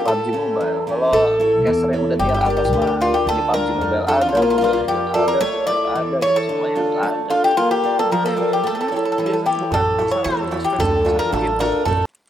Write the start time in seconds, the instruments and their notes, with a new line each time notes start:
0.05 steel-string acoustic guitar A2, bouzouki A4
0.33 steel-string acoustic guitar A3 C#4 E4
0.61 steel-string acoustic guitar E2
0.87 steel-string acoustic guitar A3 C#4 E4
1.12 upright bass A1, steel-string acoustic guitar A3, bouzouki A4
1.40 steel-string acoustic guitar E4 A4 C#5
1.66 upright bass E2, steel-string acoustic guitar E3
1.93 steel-string acoustic guitar E4 A4 C#5
2.19 upright bass G1, steel-string acoustic guitar G3, bouzouki G4
2.29 bouzouki G4
2.34 bouzouki G4
2.41 bouzouki G4, steel-string acoustic guitar G4
2.46 steel-string acoustic guitar A#4 D5
2.50 bouzouki G4
2.57 bouzouki G4
2.65 bouzouki G4
2.73 upright bass D2, steel-string acoustic guitar D3, bouzouki G4
2.82 bouzouki G4
2.87 bouzouki G4
3.01 bouzouki F4, steel-string acoustic guitar G4 A#4 D5
3.14 bouzouki G4
3.26 upright bass D2, steel-string acoustic guitar D3, bouzouki A4
3.54 steel-string acoustic guitar D4 F4, bouzouki A#4
3.80 upright bass F2, steel-string acoustic guitar A3
4.07 steel-string acoustic guitar D4 F4 A4, bouzouki A4
4.21 bouzouki F4
4.29 bouzouki F4
4.34 upright bass A#1, steel-string acoustic guitar A#3, bouzouki F4
4.42 bouzouki F4
4.50 bouzouki F4
4.58 bouzouki F4, steel-string acoustic guitar F4 A#4
4.62 bouzouki F4, steel-string acoustic guitar D5
4.73 bouzouki F4
4.87 upright bass F2, steel-string acoustic guitar F3, bouzouki G4
5.14 steel-string acoustic guitar F4 A#4 D5, bouzouki A4
5.28 bouzouki A#4
5.40 upright bass A1, steel-string acoustic guitar A3, bouzouki C#5
5.67 steel-string acoustic guitar E4 A4 E5, bouzouki D5
5.95 upright bass E2, steel-string acoustic guitar E3
6.21 steel-string acoustic guitar E4 A4 C#5, bouzouki C#5
6.36 bouzouki A4
6.49 upright bass D2, steel-string acoustic guitar D3
6.75 steel-string acoustic guitar D4 F4 A4
7.03 upright bass A1, steel-string acoustic guitar A3
7.30 steel-string acoustic guitar D4 F4 A4, bouzouki F4
7.44 bouzouki G4
7.56 upright bass A#1, steel-string acoustic guitar A#3, bouzouki F4
7.71 bouzouki G4
7.84 steel-string acoustic guitar F4 A#4 D5
7.99 bouzouki A4
8.11 upright bass F2, steel-string acoustic guitar F3, bouzouki A#4
8.26 bouzouki A4
8.37 steel-string acoustic guitar F4 A#4 D5
8.53 bouzouki G4
8.64 upright bass A1, steel-string acoustic guitar A3, bouzouki A4
8.75 bouzouki A4
8.81 bouzouki A4
8.88 bouzouki A4, steel-string acoustic guitar A4 C#5
8.92 steel-string acoustic guitar E4
8.96 bouzouki A4
9.05 bouzouki A4
9.12 bouzouki A4
9.18 upright bass E2, steel-string acoustic guitar E3, bouzouki A4
9.26 bouzouki A4
9.33 bouzouki A4
9.46 steel-string acoustic guitar E4 A4 C#5, bouzouki G4
9.71 upright bass A1, steel-string acoustic guitar A3, bouzouki A4, darbuka dum
9.86 darbuka tek
9.98 steel-string acoustic guitar E4 A4 C#5, darbuka tek
10.11 bouzouki C#5, darbuka tek
10.24 upright bass E2, steel-string acoustic guitar E3, bouzouki A4, darbuka tek
10.51 steel-string acoustic guitar E4 A4 C#5, darbuka tek
10.64 bouzouki G4, darbuka tek
10.79 upright bass D2, steel-string acoustic guitar D3, bouzouki A4, darbuka dum
10.93 darbuka tek
11.05 steel-string acoustic guitar D4 F4 A4, darbuka tek
11.19 bouzouki A#4, darbuka tek
11.32 upright bass A1, steel-string acoustic guitar A3, bouzouki A4, darbuka tek
11.59 steel-string acoustic guitar D4 F4 A4, bouzouki A#4, darbuka tek
11.73 darbuka tek
11.85 upright bass A1, steel-string acoustic guitar A3, bouzouki A4, darbuka dum
12.00 darbuka tek